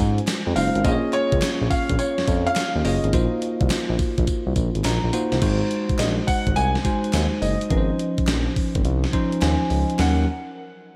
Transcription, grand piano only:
Already playing: G#5
0.56 F5
0.84 D#5
1.13 C#5
1.70 F5
1.99 C#5
2.46 F5
2.85 D#5
5.99 D#5
6.27 F#5
6.56 G#5
7.42 D#5
10.00 F#5

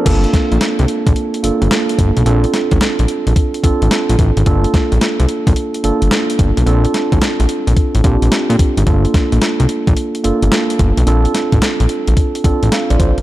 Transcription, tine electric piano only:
Already playing: C4
0.05 A#3 D4 F4 A4
1.43 A#3 D4 F4 A4
2.26 C4 D4 F4 A4
3.63 C4 D4 F4 A4
4.46 A#3 D4 F4 A4
5.83 A#3 D4 F4 A4
6.66 C4 D4 F4 A4
8.04 C4 D4 F4 G4
8.86 A3 D4 F4 A4
8.93 A#3
10.24 A#3 D4 F4 A4
11.06 C4 D4 F4 A4
12.44 C4 D4 F4 A4
12.72 A4 F5
12.90 F4 D5
13.00 C5
13.18 D4 A#4

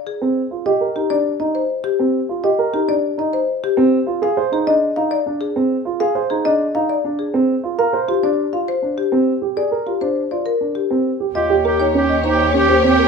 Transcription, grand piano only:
0.22 C4
0.51 F4
0.66 G4
0.81 A#4
0.95 D#4
1.10 D4
1.40 D#4
1.99 C4
2.29 F4
2.44 G4
2.59 A#4
2.73 D#4
2.88 D4
3.18 D#4
3.77 C4
4.07 F4
4.22 G#4
4.37 C5
4.52 D#4
4.67 D4
4.97 D#4
5.26 D4
5.56 C4
5.85 F4
6.00 G#4
6.15 C5
6.30 D#4
6.45 D4
6.75 D#4
7.05 D4
7.34 C4
7.64 F4
7.78 A#4
7.93 C5
8.08 F4
8.23 D4
8.53 F4
8.82 D4
9.12 C4
9.42 G4
9.57 G#4
9.71 A#4
9.86 F4
10.01 D4
10.31 F4
10.61 D4
10.91 C4
11.20 G4
11.35 F4
11.50 G4
11.65 A#4
11.80 D#4
11.94 C#4
12.24 D#4
12.54 C#4
12.69 G4
12.84 C4
12.99 A#4

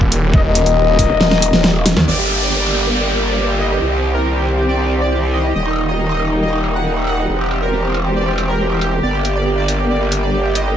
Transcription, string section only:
Already playing: D#3 G3 A#3
2.07 D3 G3 A#3
3.81 D#3 C4
5.55 G3 A#3
7.29 E3 C4
9.03 D3 G3 A#3

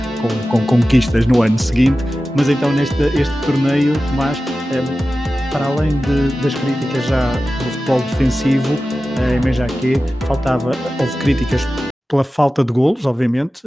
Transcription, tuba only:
0.04 D2
0.30 D2
0.56 D2
0.69 D2
0.82 D2
1.08 D2
1.34 F2
1.60 E2
1.86 E2
2.12 E2
2.38 E2
2.64 E2
2.77 E2
2.91 E2
3.16 E2
3.43 G2
3.69 F2
3.95 F2
4.21 F2
4.47 F2
4.73 F2
4.86 F2
4.99 F2
5.25 F2
5.51 A2
5.77 G2
6.04 A1
6.56 A1
6.82 A1
6.95 A1
7.08 A1
7.34 A1
7.60 C2
7.86 B1
8.12 D2
8.38 D2
8.64 D2
8.91 D2
9.04 D2
9.17 D2
9.43 D2
9.69 F2
9.95 E2
10.21 E2
10.47 E2
10.73 E2
10.99 E2
11.12 E2
11.25 E2
11.51 E2
11.78 G2

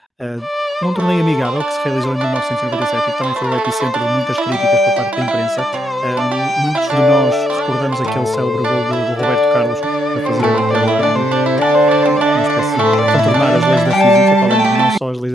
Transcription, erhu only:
0.41 D5
0.83 C5
0.97 A4
1.42 C5
1.56 D5
2.04 C5
2.16 D5
2.24 E5
2.33 D5
2.79 D5
3.21 C5
3.38 A4
3.81 C5
3.96 D5
4.42 E5
4.55 G5
5.16 E5
5.22 G5
5.31 E5
5.58 D5
5.76 C5
6.17 D5 E5
6.33 G5
6.77 E5
6.90 D5
7.30 E5 G5
7.46 D5
7.92 C5
8.07 A4
8.34 C5
8.64 D5
8.91 E5
9.19 D5
9.81 D5
10.25 C5
10.40 A4
10.54 C5
10.70 D5
10.84 G5
11.00 D5
11.16 C5
11.32 D5
11.46 E5
11.59 D5
11.75 C5
11.88 D5
12.03 C5
12.17 D5
12.33 E5
12.46 D5
12.59 C5
12.71 A4
12.86 C5
12.99 D5
13.14 E5
13.29 D5
13.43 E5
13.56 D5
13.73 E5
13.88 G5
14.01 A5
14.15 G5
14.28 A5
14.45 A5
14.59 G5
14.75 A5
14.89 G5

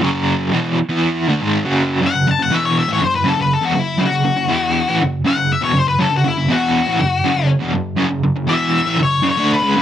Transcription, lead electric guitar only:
2.06 F#5
2.31 A5
2.42 F#5
2.55 E5
2.65 C#5
2.79 E5
2.93 C#5
3.02 C5
3.15 B4
3.28 A4
3.41 B4
3.53 A4
3.65 F#4
3.79 E4
4.05 F#4
5.27 F#5
5.53 E5
5.64 C#5
5.78 C5
5.88 B4
6.01 A4
6.17 F#4
6.28 E4
6.52 F#4
8.49 E5
9.03 C#5
9.29 C#5
9.53 B4

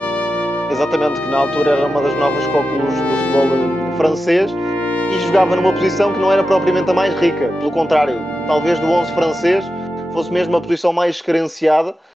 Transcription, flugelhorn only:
Already playing: A#4
1.15 G4
3.59 F4
4.40 F4
5.22 F4
6.02 A#4
6.86 G4
7.69 D4
9.39 A4

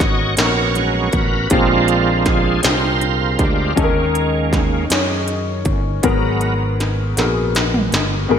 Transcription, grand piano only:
Already playing: G#2 B3 C#4 F#4 A#4
0.37 B3 C#4 F#4 A#4
1.50 A#2 C4 D4 G4 G#4
2.63 C4 D4 G4 G#4
3.75 D#3 C#4 D#4 G#4 A4
3.84 A#4
4.89 C#4 D#4 G#4 C#5
6.03 G#2 B3 F#4 G#4 A#4
7.17 B3 F#4 G#4 A#4
8.28 G#2 B3 F#4 G#4 A#4

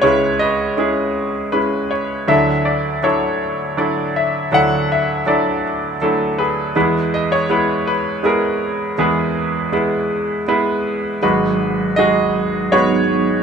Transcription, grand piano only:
Already playing: G#3 C#4 E4 B4 C#5 D#5 E5
0.01 C#2 C#3 G#3 C#4 E4 B4 C#5
0.39 B4 D#5
0.77 G#3 C#4 E4 G#4
1.52 G#3 C#4 E4 B4
1.91 C#5
2.27 D2 D3 F#3 D4 E4 A4 E5
2.65 D5
3.03 F#3 D4 E4 A4 C#5
3.77 F#3 D4 E4 A4 D5
4.16 E5
4.52 D2 D3 F#3 D4 E4 A4 F#5
4.92 E5
5.26 F#3 D4 E4 A4 D5
6.02 F#3 A3 D4 E4 A4
6.38 G#4 B4
6.76 E2 E3 G#3 B3 E4 B4
7.14 D#5
7.32 C#5
7.50 G#3 B3 E4 B4
7.87 B4
8.23 G#3 B3 E4 G#4 A#4
8.98 E2 E3 G#3 B3 E4 G#4 B4
9.72 G#3 B3 E4 B4
10.48 G#3 B3 E4 B4
11.22 G#1 G#2 G#3 D#4 F#4 B4
11.96 G#3 D#4 F#4 G#4 D#5
12.72 G#3 D#4 F#4 B4 C#5

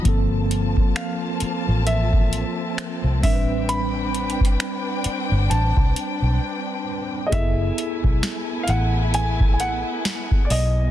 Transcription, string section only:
0.05 A#3 C4 F4 A5
3.23 D4 B4 G5
7.32 A3 B3 E4 G#5

